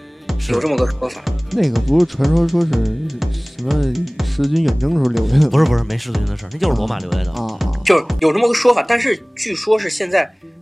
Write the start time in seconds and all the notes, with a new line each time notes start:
0.29 kick, closed hi-hat
0.42 closed hi-hat
0.54 closed hi-hat
0.66 closed hi-hat
0.78 kick, closed hi-hat
0.90 closed hi-hat
1.15 closed hi-hat
1.27 kick, closed hi-hat
1.39 closed hi-hat
1.51 closed hi-hat
1.63 closed hi-hat
1.76 kick, closed hi-hat
1.88 closed hi-hat
2.00 closed hi-hat
2.12 closed hi-hat
2.24 kick, closed hi-hat
2.37 closed hi-hat
2.49 closed hi-hat
2.61 closed hi-hat
2.73 kick, closed hi-hat
2.85 closed hi-hat
3.10 closed hi-hat
3.22 kick, closed hi-hat
3.34 closed hi-hat
3.46 closed hi-hat
3.59 closed hi-hat
3.71 kick, closed hi-hat
3.83 closed hi-hat
3.95 closed hi-hat
4.07 closed hi-hat
4.19 kick, closed hi-hat
4.32 closed hi-hat
4.44 closed hi-hat
4.56 closed hi-hat
4.68 kick, closed hi-hat
4.80 closed hi-hat
5.05 closed hi-hat
5.17 kick, closed hi-hat
5.29 closed hi-hat
5.41 closed hi-hat
5.54 closed hi-hat
5.66 kick, closed hi-hat
5.78 closed hi-hat
5.90 closed hi-hat
6.03 closed hi-hat
6.15 kick, closed hi-hat
6.27 closed hi-hat
6.39 closed hi-hat
6.51 closed hi-hat
6.63 kick, closed hi-hat
6.76 closed hi-hat
6.88 closed hi-hat
7.00 closed hi-hat
7.12 kick, closed hi-hat
7.25 closed hi-hat
7.37 closed hi-hat
7.49 closed hi-hat
7.61 kick, closed hi-hat
7.73 closed hi-hat
7.85 closed hi-hat
7.98 closed hi-hat
8.10 kick, closed hi-hat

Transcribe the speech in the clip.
有这么个说法。那个不是传说说是什么十字军远征时候留下的？不是不是没十字军的事儿，那就是罗马留下的啊啊，就是有这么个说法，但是据说是现在